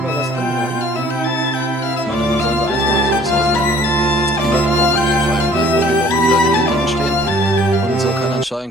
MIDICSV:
0, 0, Header, 1, 5, 480
1, 0, Start_track
1, 0, Tempo, 580833
1, 796, Time_signature, 2, 2, 24, 8
1, 2229, Tempo, 570885
1, 5589, Tempo, 607287
1, 6966, End_track
2, 0, Start_track
2, 0, Title_t, "Violin"
2, 0, Program_c, 0, 40
2, 63, Note_on_c, 0, 88, 75
2, 303, Note_off_c, 0, 88, 0
2, 308, Note_on_c, 0, 91, 75
2, 667, Note_on_c, 0, 89, 74
2, 679, Note_off_c, 0, 91, 0
2, 789, Note_on_c, 0, 88, 81
2, 801, Note_off_c, 0, 89, 0
2, 912, Note_on_c, 0, 91, 84
2, 924, Note_off_c, 0, 88, 0
2, 1027, Note_on_c, 0, 93, 96
2, 1039, Note_off_c, 0, 91, 0
2, 1265, Note_on_c, 0, 91, 79
2, 1277, Note_off_c, 0, 93, 0
2, 1504, Note_on_c, 0, 89, 86
2, 1517, Note_off_c, 0, 91, 0
2, 1621, Note_off_c, 0, 89, 0
2, 1626, Note_on_c, 0, 88, 75
2, 1675, Note_off_c, 0, 88, 0
2, 1741, Note_on_c, 0, 86, 82
2, 1981, Note_on_c, 0, 89, 92
2, 1994, Note_off_c, 0, 86, 0
2, 2220, Note_off_c, 0, 89, 0
2, 2225, Note_on_c, 0, 93, 93
2, 2579, Note_off_c, 0, 93, 0
2, 2584, Note_on_c, 0, 91, 88
2, 2634, Note_off_c, 0, 91, 0
2, 2705, Note_on_c, 0, 89, 98
2, 2945, Note_on_c, 0, 95, 112
2, 2958, Note_off_c, 0, 89, 0
2, 3190, Note_on_c, 0, 93, 96
2, 3202, Note_off_c, 0, 95, 0
2, 3653, Note_off_c, 0, 93, 0
2, 3658, Note_on_c, 0, 86, 107
2, 3775, Note_off_c, 0, 86, 0
2, 3780, Note_on_c, 0, 88, 92
2, 3892, Note_off_c, 0, 88, 0
2, 3897, Note_on_c, 0, 89, 111
2, 4139, Note_on_c, 0, 91, 103
2, 4152, Note_off_c, 0, 89, 0
2, 4502, Note_on_c, 0, 89, 96
2, 4515, Note_off_c, 0, 91, 0
2, 4612, Note_off_c, 0, 89, 0
2, 4617, Note_on_c, 0, 88, 102
2, 4856, Note_on_c, 0, 91, 107
2, 4868, Note_off_c, 0, 88, 0
2, 5093, Note_on_c, 0, 95, 111
2, 5106, Note_off_c, 0, 91, 0
2, 5459, Note_on_c, 0, 93, 85
2, 5471, Note_off_c, 0, 95, 0
2, 5573, Note_on_c, 0, 86, 84
2, 5586, Note_off_c, 0, 93, 0
2, 5804, Note_off_c, 0, 86, 0
2, 5809, Note_on_c, 0, 89, 93
2, 6047, Note_on_c, 0, 93, 85
2, 6059, Note_off_c, 0, 89, 0
2, 6286, Note_on_c, 0, 91, 74
2, 6297, Note_off_c, 0, 93, 0
2, 6412, Note_on_c, 0, 89, 67
2, 6423, Note_off_c, 0, 91, 0
2, 6527, Note_off_c, 0, 89, 0
2, 6532, Note_on_c, 0, 88, 77
2, 6966, Note_off_c, 0, 88, 0
2, 6966, End_track
3, 0, Start_track
3, 0, Title_t, "Violin"
3, 0, Program_c, 1, 40
3, 68, Note_on_c, 1, 76, 65
3, 301, Note_off_c, 1, 76, 0
3, 306, Note_on_c, 1, 79, 69
3, 665, Note_off_c, 1, 79, 0
3, 678, Note_on_c, 1, 77, 73
3, 726, Note_off_c, 1, 77, 0
3, 792, Note_on_c, 1, 76, 71
3, 841, Note_off_c, 1, 76, 0
3, 915, Note_on_c, 1, 79, 70
3, 1044, Note_on_c, 1, 81, 75
3, 1056, Note_off_c, 1, 79, 0
3, 1280, Note_on_c, 1, 79, 69
3, 1292, Note_off_c, 1, 81, 0
3, 1517, Note_on_c, 1, 77, 77
3, 1529, Note_off_c, 1, 79, 0
3, 1636, Note_on_c, 1, 76, 80
3, 1648, Note_off_c, 1, 77, 0
3, 1752, Note_off_c, 1, 76, 0
3, 1756, Note_on_c, 1, 74, 81
3, 1992, Note_on_c, 1, 77, 77
3, 2005, Note_off_c, 1, 74, 0
3, 2219, Note_off_c, 1, 77, 0
3, 2224, Note_on_c, 1, 81, 94
3, 2584, Note_on_c, 1, 79, 87
3, 2596, Note_off_c, 1, 81, 0
3, 2705, Note_off_c, 1, 79, 0
3, 2710, Note_on_c, 1, 77, 92
3, 2940, Note_off_c, 1, 77, 0
3, 2945, Note_on_c, 1, 83, 89
3, 3012, Note_off_c, 1, 83, 0
3, 3178, Note_on_c, 1, 81, 89
3, 3654, Note_on_c, 1, 74, 94
3, 3667, Note_off_c, 1, 81, 0
3, 3780, Note_on_c, 1, 76, 81
3, 3792, Note_off_c, 1, 74, 0
3, 3895, Note_off_c, 1, 76, 0
3, 3900, Note_on_c, 1, 77, 91
3, 4128, Note_on_c, 1, 79, 95
3, 4141, Note_off_c, 1, 77, 0
3, 4492, Note_off_c, 1, 79, 0
3, 4497, Note_on_c, 1, 77, 85
3, 4547, Note_off_c, 1, 77, 0
3, 4615, Note_on_c, 1, 76, 88
3, 4857, Note_on_c, 1, 79, 91
3, 4870, Note_off_c, 1, 76, 0
3, 5095, Note_on_c, 1, 83, 106
3, 5108, Note_off_c, 1, 79, 0
3, 5454, Note_on_c, 1, 81, 86
3, 5467, Note_off_c, 1, 83, 0
3, 5576, Note_on_c, 1, 74, 83
3, 5588, Note_off_c, 1, 81, 0
3, 5806, Note_off_c, 1, 74, 0
3, 5810, Note_on_c, 1, 77, 76
3, 6048, Note_on_c, 1, 81, 87
3, 6060, Note_off_c, 1, 77, 0
3, 6284, Note_on_c, 1, 79, 74
3, 6296, Note_off_c, 1, 81, 0
3, 6403, Note_on_c, 1, 77, 72
3, 6415, Note_off_c, 1, 79, 0
3, 6534, Note_on_c, 1, 76, 68
3, 6546, Note_off_c, 1, 77, 0
3, 6966, Note_off_c, 1, 76, 0
3, 6966, End_track
4, 0, Start_track
4, 0, Title_t, "Viola"
4, 0, Program_c, 2, 41
4, 0, Note_on_c, 2, 64, 57
4, 279, Note_off_c, 2, 64, 0
4, 310, Note_on_c, 2, 65, 56
4, 791, Note_on_c, 2, 64, 66
4, 804, Note_off_c, 2, 65, 0
4, 1266, Note_off_c, 2, 64, 0
4, 1271, Note_on_c, 2, 64, 62
4, 1748, Note_on_c, 2, 65, 69
4, 1760, Note_off_c, 2, 64, 0
4, 2228, Note_on_c, 2, 67, 72
4, 2240, Note_off_c, 2, 65, 0
4, 2704, Note_off_c, 2, 67, 0
4, 2709, Note_on_c, 2, 65, 75
4, 3180, Note_off_c, 2, 65, 0
4, 3191, Note_on_c, 2, 65, 75
4, 3656, Note_off_c, 2, 65, 0
4, 3662, Note_on_c, 2, 65, 85
4, 4133, Note_off_c, 2, 65, 0
4, 4142, Note_on_c, 2, 65, 68
4, 4626, Note_on_c, 2, 67, 80
4, 4638, Note_off_c, 2, 65, 0
4, 5097, Note_off_c, 2, 67, 0
4, 5102, Note_on_c, 2, 67, 73
4, 5577, Note_off_c, 2, 67, 0
4, 5584, Note_on_c, 2, 65, 72
4, 6044, Note_off_c, 2, 65, 0
4, 6053, Note_on_c, 2, 67, 65
4, 6528, Note_off_c, 2, 67, 0
4, 6538, Note_on_c, 2, 67, 65
4, 6966, Note_off_c, 2, 67, 0
4, 6966, End_track
5, 0, Start_track
5, 0, Title_t, "Cello"
5, 0, Program_c, 3, 42
5, 0, Note_on_c, 3, 48, 57
5, 309, Note_on_c, 3, 47, 65
5, 321, Note_off_c, 3, 48, 0
5, 798, Note_on_c, 3, 48, 67
5, 810, Note_off_c, 3, 47, 0
5, 1741, Note_off_c, 3, 48, 0
5, 1746, Note_on_c, 3, 38, 72
5, 2218, Note_off_c, 3, 38, 0
5, 2230, Note_on_c, 3, 37, 81
5, 2703, Note_off_c, 3, 37, 0
5, 2713, Note_on_c, 3, 38, 82
5, 3647, Note_off_c, 3, 38, 0
5, 3662, Note_on_c, 3, 38, 78
5, 4133, Note_off_c, 3, 38, 0
5, 4142, Note_on_c, 3, 38, 85
5, 4616, Note_off_c, 3, 38, 0
5, 4623, Note_on_c, 3, 40, 79
5, 5093, Note_off_c, 3, 40, 0
5, 5101, Note_on_c, 3, 40, 83
5, 5586, Note_on_c, 3, 38, 73
5, 5598, Note_off_c, 3, 40, 0
5, 6052, Note_on_c, 3, 43, 77
5, 6064, Note_off_c, 3, 38, 0
5, 6537, Note_off_c, 3, 43, 0
5, 6542, Note_on_c, 3, 48, 65
5, 6966, Note_off_c, 3, 48, 0
5, 6966, End_track
0, 0, End_of_file